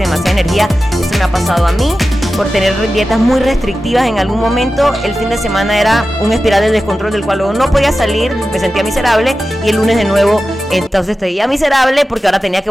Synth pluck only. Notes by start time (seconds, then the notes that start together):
0.05 F4
0.16 D5
0.27 D4
0.38 D4
0.48 F4
0.59 D5
0.70 D4
0.81 A4
0.92 F4
1.03 D5
1.14 D4
1.24 D4
1.35 A4
1.46 D5
1.57 A4
1.68 A4
1.79 F4
1.90 D5
2.01 D4
2.11 D4
2.22 F4
2.33 D5
2.44 D4
2.55 A4
2.66 F4
2.77 D5
2.87 D4
2.98 D4
3.09 A4
3.20 D5
3.31 A4
3.42 A4
3.53 F4
3.64 D5
3.74 D4
3.85 D4
3.96 F4
4.07 D5
4.18 D4
4.29 A4
4.40 F4
4.51 D5
4.61 D4
4.72 D4
4.83 A4
4.94 D5
5.05 A4
5.16 A4
5.27 F4
5.37 D5
5.48 D4
5.59 D4
5.70 F4
5.81 D5
5.92 D4
6.03 A4
6.13 F4
6.24 D5
6.35 D4
6.46 D4
6.57 A4
6.68 D5
6.79 A4
6.90 A4
7.01 F4
7.12 D5
7.22 D4
7.33 D4
7.44 F4
7.55 D5
7.66 D4
7.77 A4
7.88 F4
7.99 D5
8.09 D4
8.20 D4
8.31 A4
8.42 D5
8.53 A4
8.64 A4
8.75 D4
8.85 D4
8.96 D4
9.07 D5
9.18 D4
9.29 D4
9.40 D4
9.51 A4
9.62 E4
9.72 D5
9.83 D4
9.94 D4
10.05 A4
10.16 D5
10.27 A4
10.38 A4
10.48 E4
10.59 D5
10.70 D4
10.81 D4